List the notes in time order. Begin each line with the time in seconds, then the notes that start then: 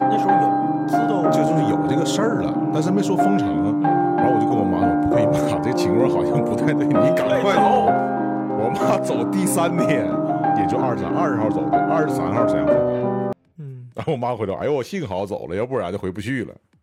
Already playing: C2 G2 D#3 D#5
0.00 C3 G5
0.29 G2 G5
0.62 D#3
0.93 G2 F5
1.24 D#2 D#5
1.58 G2
1.88 C3
2.22 G2
2.54 D#3
2.87 G2
3.18 G2 F5
3.53 D3
3.84 F3 G5
4.18 D3 G5
4.50 A#3
4.82 D3 F5
5.11 D2 D5
5.42 D3
5.73 F3
6.02 D3
6.32 A#3
6.61 D3
6.94 F2 D#5
7.24 C3
7.56 G#3 G5
7.87 C3 F5
8.17 D#4
8.49 C3
8.80 C2 D#5
9.14 G2
9.46 C3
9.78 G2 D#5
10.11 D#3 D#5
10.29 F5
10.44 G2 G5
10.78 C2
11.10 G2
11.42 D#3
11.73 G2 F5
12.08 C3
12.37 G2 D#5
12.67 B2 D5
13.02 G3